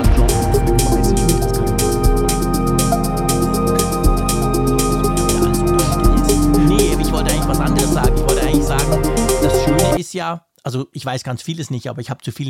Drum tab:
HH |--o---o--oo---o-|--o---o---o---o-|--o---o--oo---o-|--o---o---o---o-|
SH |xxxxxxxxxxxxxxxx|xxxxxxxxxxxxxxxx|xxxxxxxxxxxxxxxx|xxxxxxxxxxxxxxxx|

HH |--o---o--oo---o-|
SH |xxxxxxxxxxxxxxxx|